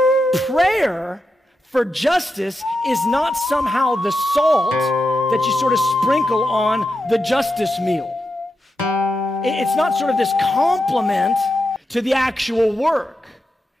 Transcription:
Already playing: koto A#3 C#4 F4, shakuhachi C5
2.61 shakuhachi A#5
3.31 shakuhachi A#5
3.50 shakuhachi C6
3.95 shakuhachi C#6
4.71 koto C3, shakuhachi C#6
4.87 shakuhachi C6
7.03 shakuhachi F5
8.79 koto G3, shakuhachi G5

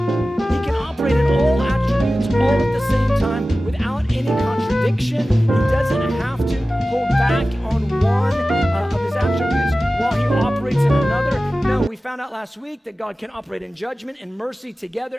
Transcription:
Already playing: upright bass A2, trumpet F4
0.07 grand piano E3 A3 D4 G4 C5, snare
0.19 upright bass F2
0.38 trumpet G4, muted upright bass stroke, snare
0.49 upright bass E2, snare, hi-hat pedal
0.67 trumpet A4, muted upright bass stroke, kick, crash
0.79 upright bass D#2
0.98 grand piano D#3 G#3 C#4 G4 A#4
1.09 upright bass C#2, trumpet A#4, hi-hat pedal, ride
1.28 grand piano C3 G3 F4 A#4 C#5, ride
1.39 upright bass C2, ride
1.58 trumpet C5, snare
1.69 upright bass A#1, hi-hat pedal, ride
1.88 trumpet C#5, snare, ride
2.00 upright bass G#1, grand piano G#3 C#4 G4 C5 D#5, ride
2.19 snare
2.30 upright bass G1, trumpet A#4, hi-hat pedal, ride
2.48 grand piano G3 C4 F4 A#4 C#5, ride
2.59 upright bass A#1, ride
2.79 trumpet C5
2.89 upright bass G#1, hi-hat pedal, ride
3.08 trumpet C#5, ride
3.20 upright bass D#2, grand piano D#3 G#3 C#4 G4 A#4, ride
3.49 upright bass F2, snare, hi-hat pedal, ride
3.68 kick
3.79 upright bass G#2, snare, ride
3.98 kick
4.09 upright bass A#2, hi-hat pedal, ride
4.27 grand piano E3 A3 D4 G4 D5, trumpet A4, ride
4.39 upright bass G2, ride
4.58 snare
4.70 upright bass A2, trumpet B4, hi-hat pedal, ride
4.88 trumpet G4
4.99 upright bass B2
5.18 snare
5.30 upright bass A2, snare, hi-hat pedal
5.48 grand piano D3 G3 C4 F4 A#4, trumpet C5, floor tom
5.60 upright bass C2, kick, crash
5.90 upright bass D2, grand piano F3 A#3 E4 A4 D5, hi-hat pedal, ride
5.94 trumpet D5
6.08 trumpet A#4, snare
6.20 upright bass A#1, ride
6.39 grand piano C3 F3 A#3 E4 A4, kick
6.50 upright bass A1, hi-hat pedal, ride
6.69 trumpet F5, ride
6.80 upright bass G1, ride
7.09 upright bass C2, trumpet G5, hi-hat pedal, ride
7.29 grand piano F3 A#3 E4 A4 D5, trumpet E5, ride
7.40 upright bass A#1
7.70 upright bass D2, hi-hat pedal, ride
7.89 trumpet F#4, ride
8.01 upright bass G2, trumpet G4, ride
8.20 trumpet A#4
8.31 upright bass E2, trumpet D5, hi-hat pedal, ride
8.49 grand piano D3 G3 C4 F4 A#4, trumpet F5, ride
8.61 upright bass F2, trumpet E5, ride
8.81 trumpet G4
8.90 upright bass G2, trumpet A#4, hi-hat pedal, ride
9.11 trumpet D5
9.21 upright bass F2, grand piano C3 F3 A#3 E4 A4, ride
9.25 trumpet E5
9.40 trumpet F5
9.50 upright bass D2, trumpet G5, hi-hat pedal, ride
9.69 trumpet E5, kick
9.80 upright bass G1, trumpet F5, ride
10.00 muted upright bass stroke, snare
10.11 upright bass A1, trumpet D5, hi-hat pedal, ride
10.30 grand piano D#3 G#3 C#4 F#4 C#5, trumpet C5
10.41 upright bass G#1, trumpet C#5, ride
10.61 trumpet F#4
10.71 upright bass C#2, trumpet A#4, snare, hi-hat pedal, ride
10.89 grand piano D#3 G#3 C#4 F#4 A#4, trumpet C#5, kick, ride
11.01 upright bass A#1, trumpet C5, ride
11.31 upright bass F#1, trumpet G#4, hi-hat pedal, ride
11.52 trumpet F4
11.62 upright bass G#1, trumpet F#4, ride
11.80 grand piano D#3 G#3 C#4 F#4 A#4, snare

